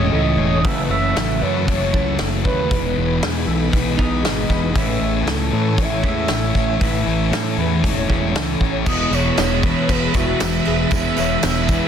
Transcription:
Already playing: distorted electric guitar A2 E3 A3, clean electric guitar A2 E3 G#3 C#4 E4 C#5, string machine A4 C#5 G#5, soft synth lead D#5
0.12 fingered electric bass C#2, distorted electric guitar A2 E3 A3, clean electric guitar A2 E3 C#4 E4 A4
0.36 fingered electric bass E1, distorted electric guitar E3 A3, clean electric guitar C#5
0.62 fingered electric bass F#1, distorted electric guitar F#2 C#3 F#3, clean electric guitar F#2 C#3 E3 A3 B4, string machine F#5 A5, kick, open hi-hat
0.66 clean electric guitar E4, soft synth lead E5
0.88 fingered electric bass F#1, distorted electric guitar C#3 F#3, soft synth lead E5
1.16 fingered electric bass A1, distorted electric guitar F#2 C#3 F#3, clean electric guitar A4, snare, open hi-hat
1.41 fingered electric bass F#2, distorted electric guitar C#3 F#3, clean electric guitar B4, soft synth lead C#5
1.67 fingered electric bass F#1, distorted electric guitar F#2 C#3 F#3, clean electric guitar C#5, soft synth lead C#5, kick, open hi-hat
1.93 fingered electric bass C#2, clean electric guitar F#2 C#3 E3 A3 E4, distorted electric guitar C#3 F#3, kick
2.18 fingered electric bass F#1, clean electric guitar F#2 C#3 E3 A3 E4 A4, distorted electric guitar F#2 C#3 F#3, snare, open hi-hat
2.44 fingered electric bass D#2, distorted electric guitar C#3 F#3, soft synth lead B4, clean electric guitar C#5, kick
2.69 fingered electric bass E1, distorted electric guitar E2 B2 E3, clean electric guitar E3 G#3 B3 D#4 B4, string machine D#4 G#5 B5, kick, open hi-hat
2.96 fingered electric bass E1, distorted electric guitar B2 E3
3.21 distorted electric guitar E2 B2 E3, fingered electric bass E2, clean electric guitar G#4, snare, open hi-hat
3.46 fingered electric bass B1, distorted electric guitar B2 E3, clean electric guitar A4
3.72 fingered electric bass B1, distorted electric guitar E2 B2 E3, clean electric guitar B4, kick, open hi-hat
3.97 fingered electric bass B1, distorted electric guitar B2 E3, clean electric guitar E3 G#3 B3 D#4, soft synth lead D#5, kick
4.23 fingered electric bass G#1, distorted electric guitar E2 B2 E3, clean electric guitar E3 G#3 B3 D#4 G#4, snare, open hi-hat
4.49 fingered electric bass E1, distorted electric guitar B2 E3, clean electric guitar B4, kick, snare
4.73 fingered electric bass A1, distorted electric guitar A2 E3 A3, clean electric guitar A2 E3 B4, string machine C#5 G#5 A5, soft synth lead E5, kick, open hi-hat
4.78 clean electric guitar C#4 E4
5.00 fingered electric bass A1, distorted electric guitar E3 A3
5.25 fingered electric bass C#2, distorted electric guitar A2 E3 A3, clean electric guitar A4, snare, open hi-hat
5.30 soft synth lead A4
5.51 fingered electric bass A2, distorted electric guitar E3 A3, clean electric guitar B4
5.77 fingered electric bass A1, distorted electric guitar A2 E3 A3, clean electric guitar C#5, kick, open hi-hat
5.81 soft synth lead E5
6.03 fingered electric bass E2, clean electric guitar A2 E3 G#3 C#4 E4, distorted electric guitar E3 A3, kick
6.28 fingered electric bass A1, distorted electric guitar A2 E3 A3, clean electric guitar A2 E3 C#4 E4 A4, snare, open hi-hat
6.54 fingered electric bass A1, distorted electric guitar E3 A3, clean electric guitar C#5, kick, snare
6.80 fingered electric bass A1, clean electric guitar A2 E3 C#4 E4 B4, distorted electric guitar A2 E3 A3, kick, open hi-hat
7.06 fingered electric bass A1, distorted electric guitar E3 A3
7.31 fingered electric bass A2, distorted electric guitar A2 E3 A3, clean electric guitar A4, snare, open hi-hat
7.57 fingered electric bass E2, distorted electric guitar E3 A3, clean electric guitar B4
7.83 fingered electric bass E1, distorted electric guitar A2 E3 A3, clean electric guitar C#5, kick, open hi-hat
8.09 fingered electric bass E1, clean electric guitar A2 E3 G#3 C#4 E4, distorted electric guitar E3 A3, kick
8.34 fingered electric bass C#2, clean electric guitar A2 E3 C#4 E4 A4, distorted electric guitar A2 E3 A3, snare, open hi-hat
8.60 fingered electric bass A1, distorted electric guitar E3 A3, clean electric guitar C#5, kick
8.84 fingered electric bass E1, distorted electric guitar E2 B2, clean electric guitar E3 G#3 B3 G#4, soft synth lead D#5, string machine E5 G#5 E6, kick, crash, tambourine
8.89 distorted electric guitar E3, clean electric guitar E4, string machine B4
9.11 fingered electric bass E1, distorted electric guitar B2 E3, clean electric guitar G#3 B3 E4 C#5, soft synth lead C#5, tambourine, crash
9.37 fingered electric bass E1, distorted electric guitar E2 B2 E3, clean electric guitar E3 G#3 B3 E4, snare, tambourine, crash
9.63 distorted electric guitar B2 E3, clean electric guitar G#3 B3 E4 B4, kick, crash
9.89 fingered electric bass E1, clean electric guitar G#4, soft synth lead B4, kick, tambourine, crash
10.14 fingered electric bass E1, distorted electric guitar B2 E3, clean electric guitar G#3 B3 E4 F#4, soft synth lead E5, kick, tambourine, crash
10.40 fingered electric bass E1, distorted electric guitar E2 B2 E3, clean electric guitar E3 G#3 B3 E4, snare, tambourine, crash
10.65 fingered electric bass E1, clean electric guitar G#4, crash
10.90 fingered electric bass E1, distorted electric guitar E2 B2 E3, clean electric guitar E3 G#3 B3 E4 G#4, soft synth lead E5, kick, tambourine, crash
11.16 fingered electric bass E1, distorted electric guitar B2 E3, clean electric guitar G#3 B3 E4 C#5, tambourine, crash
11.42 fingered electric bass E1, distorted electric guitar E2 B2 E3, clean electric guitar E3 G#3 B3 E4, snare, tambourine, crash
11.68 distorted electric guitar B2 E3, clean electric guitar G#3 B3 E4 B4, kick, tambourine, crash

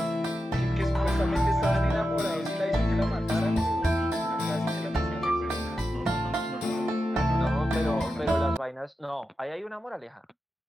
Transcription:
Already playing: twelve-string acoustic guitar C3 E3 A3 C4 E4, five-string banjo E4
0.00 mandolin E5
0.24 twelve-string acoustic guitar A3 C4 E4, five-string banjo G4, tambourine
0.51 upright bass B1, twelve-string acoustic guitar B2 E3 G3 D4 E4, five-string banjo A4, mandolin E5, tambourine
0.79 twelve-string acoustic guitar G3 D4 E4, mandolin C6, tambourine
0.95 mandolin B5
1.07 twelve-string acoustic guitar B2 E3 G3 D4 E4, five-string banjo G4, tambourine
1.34 upright bass B1, twelve-string acoustic guitar G3 D4 E4, mandolin A5, tambourine
1.62 upright bass B1, twelve-string acoustic guitar E3 G3 D4 E4, five-string banjo E4, mandolin G5, tambourine
1.90 twelve-string acoustic guitar G3 D4 E4, five-string banjo E4
2.18 twelve-string acoustic guitar B2 E3 G3 D4 E4, tambourine
2.45 twelve-string acoustic guitar G3 D4 E4, five-string banjo G4, tambourine
2.73 upright bass A1, twelve-string acoustic guitar A2 E3 A3 C4 E4, five-string banjo A4, mandolin E5
3.01 twelve-string acoustic guitar A3 C4 E4, mandolin C6
3.28 twelve-string acoustic guitar A2 E3 A3 C4 E4, five-string banjo G4, tambourine
3.56 upright bass E2, twelve-string acoustic guitar A3 C4 E4, mandolin A5, tambourine
3.84 upright bass E2, twelve-string acoustic guitar E3 A3 C4 E4, five-string banjo E4, mandolin G5, tambourine
4.11 twelve-string acoustic guitar A3 C4 E4, five-string banjo E4, mandolin A5, tambourine
4.38 twelve-string acoustic guitar A2 E3 A3 C4 E4, tambourine
4.66 twelve-string acoustic guitar A3 C4 E4, five-string banjo G4, tambourine
4.94 upright bass D2, twelve-string acoustic guitar D3 A3 C4 F4, five-string banjo A4, mandolin F5
5.21 twelve-string acoustic guitar A3 C4 F4, mandolin D6
5.49 twelve-string acoustic guitar D3 A3 C4 F4, five-string banjo G4, tambourine
5.77 upright bass A1, twelve-string acoustic guitar A3 C4 F4, mandolin B5, tambourine
6.05 upright bass A1, twelve-string acoustic guitar D3 A3 C4 F4, five-string banjo F4, mandolin A5, tambourine
6.33 twelve-string acoustic guitar A3 C4 F4, five-string banjo F4, mandolin C6, tambourine
6.61 twelve-string acoustic guitar D3 A3 C4 F4, tambourine
6.88 twelve-string acoustic guitar A3 C4 F4, five-string banjo A4
7.16 upright bass C2, twelve-string acoustic guitar C3 E3 A3 C4 E4, five-string banjo A4, mandolin A5
7.44 twelve-string acoustic guitar A3 C4 E4, mandolin G5
7.71 twelve-string acoustic guitar C3 E3 A3 C4 E4, five-string banjo G4, mandolin A5, tambourine
7.98 upright bass E2, twelve-string acoustic guitar A3 C4 E4, mandolin C6, tambourine
8.27 upright bass E2, twelve-string acoustic guitar E3 A3 C4 E4, five-string banjo E4, tambourine
8.53 twelve-string acoustic guitar E4

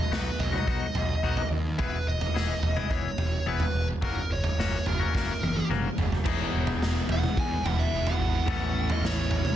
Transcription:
Already playing: lead electric guitar D#5
0.11 picked electric bass B1, clean electric guitar F#3 B3 D#4 F#4, lead electric guitar B4, snare
0.39 picked electric bass B1, lead electric guitar D#5, muted clean electric guitar stroke, floor tom
0.52 clean electric guitar F#3 B3 D#4 F#4, mid tom
0.67 picked electric bass B1, clean electric guitar F#3 B3 D#4 F#4, kick
0.95 picked electric bass B1, floor tom
1.23 picked electric bass B1, clean electric guitar F#3 B3 D#4 F#4
1.37 floor tom
1.50 picked electric bass D#2
1.78 picked electric bass E1, clean electric guitar E3 B3 E4 G#4, lead electric guitar B4, kick, floor tom
2.06 picked electric bass E1, lead electric guitar D#5, muted clean electric guitar stroke
2.21 floor tom
2.34 picked electric bass E1, clean electric guitar E3 B3 E4 G#4, snare
2.62 picked electric bass E1, muted clean electric guitar stroke, floor tom
2.76 clean electric guitar E3 B3 E4 G#4, mid tom
2.90 picked electric bass E1, clean electric guitar E3 B3 E4 G#4, lead electric guitar C#5, kick
3.18 picked electric bass E1, floor tom
3.46 picked electric bass E1, clean electric guitar E3 B3 E4 G#4, lead electric guitar B4
3.60 floor tom
3.75 picked electric bass E1
4.01 picked electric bass F#1, clean electric guitar F#3 A#3 C#4 F#4, lead electric guitar A#4, kick, floor tom
4.30 picked electric bass F#1, lead electric guitar C#5, muted clean electric guitar stroke
4.44 lead electric guitar C#5, floor tom
4.58 picked electric bass F#1, clean electric guitar F#3 A#3 C#4 F#4, snare
4.86 picked electric bass F#1, lead electric guitar A#4, muted clean electric guitar stroke, floor tom
5.00 clean electric guitar F#3 A#3 C#4 F#4
5.14 picked electric bass F#1, clean electric guitar F#3 A#3 C#4 F#4, kick, snare
5.42 picked electric bass F#1, high tom
5.57 high tom
5.69 picked electric bass F#1, clean electric guitar F#3 A#3 C#4 F#4, mid tom
5.98 picked electric bass F#1, floor tom
6.12 floor tom
6.24 picked electric bass E1, clean electric guitar E2 B2 E3 B3 D#4 G#4, overdriven electric guitar E3 G#3 B3, kick, floor tom, crash
6.54 picked electric bass E1
6.67 floor tom
6.82 picked electric bass E1, snare
7.09 picked electric bass E1, lead electric guitar F#5, floor tom
7.23 mid tom
7.37 picked electric bass E2, lead electric guitar G#5, kick
7.64 picked electric bass E1, overdriven electric guitar E3 G#3 B3 E4, lead electric guitar F#5, floor tom
7.79 lead electric guitar E5
7.92 picked electric bass E1, overdriven electric guitar E3 G#3 B3
8.07 lead electric guitar F#5, floor tom
8.19 picked electric bass G#1
8.46 picked electric bass A1, clean electric guitar A2 E3 B3 C#4 A4, overdriven electric guitar A2 E3 A3 C#4, kick, floor tom
8.50 overdriven electric guitar E4
8.90 lead electric guitar D#5, floor tom
9.02 picked electric bass A1, lead electric guitar C#5, snare
9.31 floor tom
9.45 mid tom

